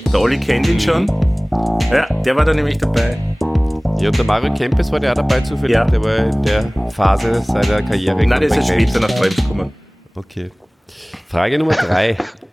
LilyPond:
<<
  \new Staff \with { instrumentName = "Slap bass" } { \clef bass \time 4/4 \key b \mixolydian \tempo 4 = 103 cis,8. cis,4 gis,,8. a,,4 gis,,16 r16 | gis,,8. gis,,4 dis,8. gis,,4 cis,16 r16 | cis,8. cis,4 gis,,8. cis,4 ais,,16 r16 | b,,8. b,,4 fis,8. b,,4 b,16 r16 |
cis,8 r2. r8 | }
  \new DrumStaff \with { instrumentName = "Drums" } \drummode { \time 4/4 <cymc bd>16 hh8 hh16 <hc bd sn>16 hh8 hh16 bd16 hh8 hh16 <hc bd sn>16 hh8 hh16 | bd16 hh8 hh16 <hc bd sn>16 hh8 hh16 bd16 hh8 hh16 <hc bd sn>16 hh8 hh16 | bd16 hh8 hh16 <hc bd sn>16 hh8 hh16 bd16 hh8 hh16 <hc bd sn>16 hh8 hh16 | bd16 <hc hh>16 hho16 hh16 <hc bd sn>16 hh16 hho16 hh16 bd16 hh16 hho16 hh16 <bd sn>32 sn32 <hh sn>32 sn32 <hho sn>32 sn32 <hh sn>32 sn32 |
<bd sn>4 r4 r4 r4 | }
>>